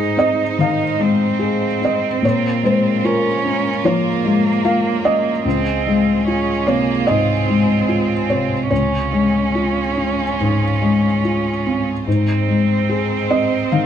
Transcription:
0.00 0.55 G#2 soft
0.00 0.99 G#3 soft
0.00 2.20 G#3 soft
0.00 0.59 D#4 soft
0.00 2.20 D#4 soft
0.00 0.42 G#4 soft
0.00 2.20 C5 soft
0.00 0.14 F5 soft
0.17 0.83 C4 soft
0.17 0.57 D#5 medium
0.58 1.24 D#3 soft
0.58 1.02 D#4 soft
0.58 1.79 F5 medium
0.99 1.65 G#3 soft
0.99 3.06 C4 soft
1.39 2.06 G#4 soft
1.81 2.23 C4 soft
1.81 2.22 D#5 soft
2.22 3.80 A#2 soft
2.22 5.42 G#3 soft
2.22 5.45 F4 soft
2.22 5.46 A#4 soft
2.22 2.62 C#5 medium
2.63 3.28 G#3 soft
2.63 3.02 C5 medium
3.04 3.86 C#4 soft
3.04 3.68 F4 soft
3.04 3.81 A#4 soft
3.45 4.09 C#4 soft
3.84 4.49 F3 soft
3.84 5.46 A#3 soft
3.84 4.61 C#5 medium
4.25 4.89 G#3 soft
4.65 5.29 F4 soft
4.65 5.02 F5 medium
5.05 5.46 C#4 soft
5.05 6.63 D#5 medium
5.45 7.03 C#2 soft
5.45 8.66 G#3 soft
5.45 6.25 C4 soft
5.45 8.67 F4 soft
5.45 8.70 G#4 soft
5.87 6.51 G#3 soft
6.27 6.68 C#4 soft
6.27 6.91 F4 soft
6.67 7.32 C3 soft
6.67 7.09 A#3 soft
6.67 7.05 C#5 medium
7.07 7.73 G#2 soft
7.07 8.70 C4 soft
7.07 8.25 D#5 soft
7.49 8.13 G#3 soft
7.89 8.54 F4 soft
8.30 8.96 C3 soft
8.30 8.68 C#5 soft
8.70 10.36 C#2 soft
8.70 12.03 G#3 soft
8.70 11.83 C#4 soft
8.70 12.03 F4 soft
8.70 12.03 G#4 soft
8.70 11.19 C#5 soft
9.12 9.80 G#3 soft
9.55 10.22 F4 soft
9.97 10.64 C#4 soft
10.40 11.07 G#2 soft
10.82 11.49 G#3 soft
11.24 11.91 F4 soft
11.66 12.08 C4 soft
12.05 13.68 G#2 soft
12.05 13.85 G#3 soft
12.05 13.85 C4 soft
12.05 13.85 D#4 soft
12.05 13.85 C5 soft
12.48 13.14 G#3 soft
12.89 13.55 G#4 soft
13.30 13.85 C4 soft
13.30 13.69 D#5 soft
13.72 13.85 D#3 soft
13.72 13.85 F5 soft

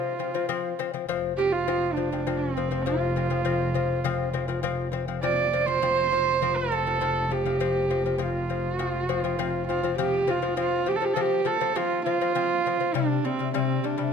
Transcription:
0.00 0.13 F3 medium
0.00 0.13 C4 medium
0.00 0.79 F4 medium
0.19 0.31 F3 medium
0.19 0.31 C4 medium
0.34 0.46 F3 medium
0.34 0.46 C4 medium
0.49 0.72 F3 loud
0.49 0.72 C4 loud
0.79 0.90 F3 medium
0.79 0.90 C4 medium
0.94 1.05 F3 medium
0.94 1.05 C4 medium
1.08 5.84 F1 medium
1.08 1.32 F3 medium
1.08 1.32 C4 loud
1.37 1.61 F3 medium
1.37 1.62 C4 medium
1.37 1.54 G4 medium
1.52 1.95 F4 medium
1.68 1.91 F3 medium
1.68 1.91 C4 medium
1.93 2.08 F3 medium
1.93 2.39 D4 medium
1.97 2.09 C4 medium
2.12 2.24 F3 medium
2.12 2.24 C4 medium
2.27 2.50 F3 medium
2.27 2.50 C4 medium
2.37 2.83 C4 medium
2.57 2.68 F3 medium
2.57 2.69 C4 medium
2.71 2.83 F3 medium
2.71 2.83 C4 medium
2.82 4.82 F4 medium
2.86 3.09 F3 medium
2.86 3.10 C4 medium
3.16 3.27 F3 medium
3.16 3.28 C4 medium
3.30 3.42 F3 medium
3.30 3.42 C4 medium
3.45 3.69 F3 medium
3.45 3.69 C4 medium
3.74 3.98 F3 medium
3.74 3.99 C4 medium
4.04 4.28 F3 loud
4.04 4.28 C4 loud
4.33 4.46 F3 medium
4.33 4.46 C4 medium
4.48 4.60 F3 medium
4.48 4.61 C4 medium
4.63 4.87 F3 loud
4.63 4.87 C4 loud
4.92 5.04 F3 medium
4.92 5.05 C4 medium
5.08 5.20 F3 medium
5.08 5.20 C4 medium
5.23 5.47 F3 medium
5.23 5.47 C4 loud
5.23 5.68 D5 loud
5.53 5.65 F3 medium
5.53 5.65 C4 medium
5.66 5.79 F3 medium
5.66 5.79 C4 medium
5.66 6.58 C5 loud
5.82 10.64 F1 medium
5.82 6.06 F3 medium
5.82 6.06 C4 loud
6.12 6.36 F3 medium
6.12 6.36 C4 medium
6.42 6.66 F3 medium
6.42 6.66 C4 medium
6.56 7.34 A4 medium
6.72 6.83 F3 medium
6.72 6.84 C4 medium
6.87 6.98 F3 medium
6.87 6.99 C4 medium
7.01 7.25 F3 medium
7.01 7.25 C4 medium
7.31 7.43 F3 medium
7.31 7.43 C4 medium
7.31 8.23 G4 medium
7.46 7.58 F3 medium
7.46 7.58 C4 medium
7.60 7.84 F3 medium
7.60 7.84 C4 loud
7.90 8.02 F3 medium
7.90 8.02 C4 medium
8.06 8.17 F3 medium
8.06 8.17 C4 medium
8.18 8.43 F3 medium
8.18 8.43 C4 medium
8.18 8.74 F4 medium
8.50 8.73 F3 medium
8.50 8.74 C4 medium
8.74 8.89 F#4 medium
8.79 9.03 F3 medium
8.79 9.03 C4 medium
8.89 9.04 F4 medium
9.04 9.18 F#4 medium
9.09 9.21 F3 medium
9.09 9.21 C4 medium
9.18 9.66 F4 medium
9.24 9.36 F3 medium
9.24 9.36 C4 medium
9.39 9.62 F3 loud
9.39 9.63 C4 loud
9.67 9.81 F3 medium
9.67 9.81 C4 medium
9.67 9.95 F4 medium
9.83 9.95 F3 medium
9.83 9.96 C4 medium
9.98 10.22 F3 loud
9.98 10.22 C4 loud
9.98 10.32 G4 medium
10.27 10.39 F3 medium
10.27 10.40 C4 medium
10.27 10.58 F4 medium
10.42 10.54 F3 medium
10.42 10.54 C4 medium
10.57 10.81 F3 medium
10.57 10.81 C4 loud
10.57 10.90 F4 loud
10.86 10.98 F3 medium
10.86 10.99 C4 medium
10.86 10.97 G4 medium
10.96 11.06 A4 medium
11.01 11.13 F3 medium
11.01 11.14 C4 medium
11.01 11.15 G4 medium
11.14 11.40 F3 medium
11.14 11.40 C4 loud
11.14 11.23 A4 medium
11.21 11.48 G4 loud
11.45 11.57 F3 medium
11.45 11.58 C4 medium
11.45 11.78 A4 medium
11.61 11.73 F3 medium
11.61 11.73 C4 medium
11.76 12.00 F3 medium
11.76 12.00 C4 loud
11.76 12.04 F4 loud
12.05 12.18 F3 medium
12.05 12.18 C4 medium
12.05 12.96 F4 loud
12.21 12.33 F3 medium
12.21 12.33 C4 medium
12.35 12.59 F3 medium
12.35 12.59 C4 loud
12.66 12.77 F3 medium
12.66 12.78 C4 medium
12.80 12.92 F3 medium
12.80 12.92 C4 medium
12.94 13.18 C3 medium
12.94 13.18 G3 loud
12.94 13.26 D4 medium
13.25 13.36 C3 medium
13.25 13.36 G3 medium
13.25 13.53 C4 medium
13.39 13.51 C3 medium
13.39 13.51 G3 medium
13.54 13.78 C3 medium
13.54 13.78 G3 loud
13.54 13.88 C4 medium
13.84 13.95 C3 medium
13.84 13.96 G3 medium
13.84 14.12 D4 medium
13.98 14.10 C3 medium
13.98 14.10 G3 medium

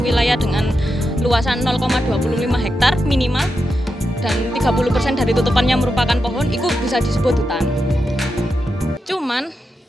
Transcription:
0.00 2.46 D#3 medium
0.00 0.12 D4 medium
0.00 0.09 D#4 medium
0.00 0.12 F4 medium
0.00 0.12 C5 medium
0.08 0.21 F1 medium
0.08 2.48 F3 medium
0.08 1.86 C4 medium
0.08 2.48 C4 medium
0.08 1.87 D#4 medium
0.08 1.87 G4 medium
0.08 2.49 A4 medium
0.08 1.88 A4 medium
0.08 kick loud
0.08 cabasa soft
0.28 low conga medium
0.40 1.06 F1 loud
0.40 high conga medium
0.40 cabasa medium
0.57 mid tom medium
0.57 low conga medium
0.57 cabasa soft
0.71 kick loud
0.71 cabasa soft
0.87 high conga medium
1.01 cabasa medium
1.17 1.25 D#2 medium
1.17 cabasa soft
1.31 kick loud
1.31 mid tom medium
1.31 cabasa soft
1.48 high conga loud
1.60 2.07 A1 medium
1.60 cabasa medium
1.78 cabasa soft
1.89 2.47 C4 medium
1.89 2.47 D#4 medium
1.89 2.47 G4 medium
1.89 2.47 C5 medium
1.89 kick loud
1.89 clap medium
1.89 high conga medium
1.89 cabasa soft
2.07 2.20 C2 medium
2.07 mid tom medium
2.20 2.30 D#2 medium
2.20 cabasa medium
2.37 high conga medium
2.37 low conga medium
2.37 cabasa soft
2.48 2.61 G1 medium
2.48 7.26 G3 medium
2.48 4.26 A#3 medium
2.48 7.27 A#3 medium
2.48 4.27 D4 medium
2.48 4.27 F4 medium
2.48 8.97 F4 medium
2.48 4.28 A4 medium
2.48 8.97 D5 medium
2.48 kick loud
2.48 cabasa soft
2.67 mid tom medium
2.80 3.46 G1 medium
2.80 high bongo soft
2.80 high conga medium
2.80 cabasa medium
2.97 low conga medium
2.97 cabasa soft
3.10 kick loud
3.10 high bongo medium
3.10 cabasa soft
3.27 high conga medium
3.40 clap medium
3.40 mid tom medium
3.40 cabasa medium
3.57 3.65 F1 medium
3.57 high bongo soft
3.57 cabasa soft
3.70 kick medium
3.70 cabasa soft
3.87 high bongo medium
3.87 high conga medium
4.01 4.11 A#1 medium
4.01 cabasa medium
4.17 mid tom medium
4.17 cabasa soft
4.29 4.87 A#3 medium
4.29 4.87 D4 medium
4.29 4.88 F4 medium
4.29 4.88 A#4 medium
4.29 kick loud
4.29 clap medium
4.29 high bongo soft
4.29 high conga medium
4.29 cabasa soft
4.60 4.80 G1 medium
4.60 high bongo medium
4.60 cabasa medium
4.78 high conga medium
4.78 low conga medium
4.78 cabasa soft
4.89 5.01 G1 medium
4.89 6.66 A#3 medium
4.89 6.67 D4 medium
4.89 6.68 F4 medium
4.89 6.68 A4 medium
4.89 kick medium
4.89 mid tom medium
4.89 cabasa soft
5.07 high bongo soft
5.20 5.86 G1 loud
5.20 high conga medium
5.20 cabasa medium
5.36 high bongo medium
5.36 low conga medium
5.36 cabasa soft
5.50 kick loud
5.50 cabasa soft
5.67 mid tom medium
5.67 high conga medium
5.80 high bongo soft
5.80 cabasa medium
5.97 6.05 F1 medium
5.97 cabasa soft
6.10 kick medium
6.10 high bongo medium
6.10 cabasa soft
6.27 high conga medium
6.40 6.50 A#1 medium
6.40 mid tom medium
6.40 cabasa medium
6.57 high bongo medium
6.57 cabasa soft
6.69 7.27 A#3 medium
6.69 7.27 D4 medium
6.69 7.28 F4 medium
6.69 7.28 A#4 medium
6.69 kick loud
6.69 clap medium
6.69 high conga medium
6.69 cabasa soft
6.87 high bongo medium
7.01 7.20 G1 loud
7.01 cabasa medium
7.16 mid tom medium
7.16 high conga medium
7.16 low conga medium
7.16 cabasa soft
7.29 7.41 C2 loud
7.29 8.97 C3 medium
7.29 8.97 D#3 medium
7.29 8.97 A#3 medium
7.29 8.97 D4 medium
7.29 8.97 D#4 medium
7.29 8.97 F4 medium
7.29 8.97 A#4 medium
7.29 kick medium
7.29 high bongo medium
7.29 cabasa soft
7.60 8.27 C2 medium
7.60 high bongo medium
7.60 high conga medium
7.60 cabasa medium
7.77 low conga medium
7.77 cabasa soft
7.90 kick medium
7.90 mid tom medium
7.90 cabasa soft
8.07 high bongo soft
8.07 high conga medium
8.20 clap medium
8.20 cabasa medium
8.37 8.45 A#1 medium
8.37 high bongo medium
8.37 cabasa soft
8.51 kick medium
8.51 cabasa soft
8.67 mid tom medium
8.67 high conga medium
8.80 8.91 D#2 medium
8.80 high bongo soft
8.80 cabasa medium

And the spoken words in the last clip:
wilayah dengan luasan 0,25 hektar minimal dan 30% dari tutupannya merupakan pohon itu bisa disebut hutan. Cuman